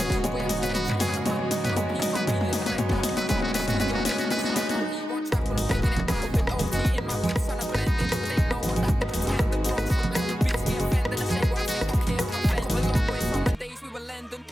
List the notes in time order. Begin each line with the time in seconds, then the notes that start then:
Already playing: G#2 C#3 G#3 B3 D#4 F#4, riser
0.00 B3 C#4 F#4 G#4 C#5
0.12 closed hi-hat, shaker
0.24 G#3 B3 F#4 C#5, closed hi-hat, mid tom, shaker
0.49 D#4, open hi-hat, mid tom, shaker
0.63 B3 F#4 B4 C#5, closed hi-hat, shaker
0.74 B3 F#4, closed hi-hat, mid tom, shaker
0.88 mid tom
1.00 B3 C#4 F#4 G#4 C#5, open hi-hat, mid tom, shaker
1.14 closed hi-hat, shaker
1.25 G#3 B3 F#4 C#5, closed hi-hat, mid tom, shaker
1.39 mid tom
1.51 D#4, open hi-hat, mid tom, shaker
1.64 B3 F#4 B4 C#5, closed hi-hat, mid tom, shaker
1.76 G#3 B3 F#4 C#5, closed hi-hat, mid tom, shaker
1.90 mid tom
2.02 D#4, open hi-hat, mid tom, shaker
2.15 B3 F#4 B4 C#5, closed hi-hat, mid tom, shaker
2.27 G#3 B3 F#4 C#5, closed hi-hat, mid tom, shaker
2.41 mid tom
2.52 D#4, open hi-hat, mid tom, shaker
2.66 B3 F#4 B4 C#5, closed hi-hat, mid tom, shaker
2.78 G#3 B3 F#4 C#5, closed hi-hat, mid tom, shaker
2.92 mid tom
3.03 D#4, open hi-hat, mid tom, shaker
3.17 B3 F#4 B4 C#5, closed hi-hat, mid tom, shaker
3.29 G#3 B3 F#4 B4 C#5, closed hi-hat, mid tom, shaker
3.36 mid tom
3.42 F#4, mid tom
3.48 mid tom
3.54 G#3 B3 F#4 B4 C#5, open hi-hat, mid tom, shaker
3.61 mid tom
3.68 F#4, closed hi-hat, mid tom, shaker
3.74 mid tom
3.80 G#3 B3 F#4 B4 C#5, closed hi-hat, mid tom, shaker
3.86 mid tom
3.93 F#4, mid tom
3.99 mid tom
4.05 G#3 B3 F#4 B4 C#5, open hi-hat, mid tom, shaker
4.12 mid tom
4.18 F#4, closed hi-hat, mid tom, shaker
4.24 mid tom
4.30 G#3 B3 F#4 B4 C#5, closed hi-hat, mid tom, shaker
4.37 mid tom
4.44 F#4, mid tom
4.50 mid tom
4.56 G#3 B3 F#4 B4 C#5, open hi-hat, mid tom, shaker
4.63 mid tom
4.69 F#4, closed hi-hat, mid tom, shaker
4.75 mid tom
5.32 G#1 B2 G#3 F#4 B4, kick, cross-stick, impact, muted conga, shaker
5.46 closed hi-hat
5.58 D#4, open hi-hat, muted conga, shaker
5.71 G#1 G#3 F#4 B4, cross-stick, closed hi-hat, shaker
5.82 B3 F#4, kick, muted conga, shaker
5.96 closed hi-hat, high conga, low conga
6.08 G#3 C#4 F#4 G#4 B4, cross-stick, open hi-hat, muted conga, high conga, shaker
6.22 closed hi-hat, shaker
6.34 D#1 G#3, kick, shaker
6.47 B3, cross-stick, mid tom, muted conga
6.59 G#3 F#4 B4, open hi-hat, high conga, low conga, shaker
6.73 F#1 G#3 F#4, closed hi-hat, muted conga, shaker
6.85 kick, shaker
6.98 G#1 G#3 D#4 F#4 B4, cross-stick, muted conga, high conga
7.10 mid tom, open hi-hat, shaker
7.23 G#3, closed hi-hat, high conga, shaker
7.36 G#3 F#4 B4, kick, cross-stick, muted conga, shaker
7.49 open hi-hat
7.61 D#4, open hi-hat, muted conga, shaker
7.74 G#1 G#3 D#4 F#4 B4, cross-stick, closed hi-hat, shaker
7.86 B3 D#4, kick, muted conga, shaker
8.00 closed hi-hat, mid tom, high conga, low conga
8.12 G#3 C#4 F#4 B4, cross-stick, mid tom, open hi-hat, muted conga, high conga, shaker
8.25 closed hi-hat, shaker
8.37 D#1 G#3, kick, high conga, shaker
8.51 B3, cross-stick, muted conga
8.63 G#1 G#3 F#4 B4, open hi-hat, high conga, shaker
8.76 G#3, closed hi-hat, muted conga, high conga, shaker
8.88 kick, low conga, shaker
9.01 G#3 D#4 F#4 B4, cross-stick, muted conga
9.14 D#1, open hi-hat, high conga, shaker
9.27 F#1 G#3, closed hi-hat, shaker
9.39 G#1 G#3 F#4, kick, cross-stick, muted conga, shaker
9.53 closed hi-hat
9.64 D#4, open hi-hat, muted conga, shaker
9.78 G#1 G#3 F#4 B4, cross-stick, closed hi-hat, shaker
9.90 B3 F#4, kick, muted conga, shaker
10.03 closed hi-hat, high conga, low conga
10.15 G#3 C#4 F#4 G#4 B4, cross-stick, open hi-hat, muted conga, high conga, shaker
10.29 closed hi-hat, shaker
10.41 D#1 G#3, kick, shaker
10.54 B3, cross-stick, mid tom, muted conga
10.66 G#3 F#4 B4, open hi-hat, high conga, low conga, shaker
10.79 F#1 G#3, closed hi-hat, muted conga, shaker
10.92 kick, shaker
11.05 G#1 G#3 D#4 F#4 B4, cross-stick, muted conga, high conga
11.17 mid tom, open hi-hat, shaker
11.30 G#3 G#4, closed hi-hat, high conga, shaker
11.42 G#3 F#4 G#4 B4, kick, cross-stick, muted conga, shaker
11.56 G#4, open hi-hat
11.68 D#4 F#4, open hi-hat, muted conga, shaker
11.81 G#1 G#3 F#4 B4, cross-stick, closed hi-hat, shaker
11.93 B3, kick, muted conga, shaker
12.07 closed hi-hat, mid tom, high conga, low conga
12.18 G#3 C#4 F#4 B4, cross-stick, mid tom, open hi-hat, muted conga, high conga, shaker
12.32 G#4, closed hi-hat, shaker
12.44 D#1 G#3, kick, high conga, shaker
12.58 B3, cross-stick, closed hi-hat, muted conga
12.69 G#1 G#3 F#4 B4, open hi-hat, high conga, shaker
12.83 G#3, closed hi-hat, muted conga, high conga, shaker
12.95 F#4, kick, low conga, shaker
13.08 G#3 D#4 F#4 B4, cross-stick, muted conga
13.20 D#1, open hi-hat, high conga, shaker
13.34 F#1 G#3, closed hi-hat, shaker
13.46 G#1 C#3 G#3 B3 F#4 C#5, kick, cross-stick, muted conga, shaker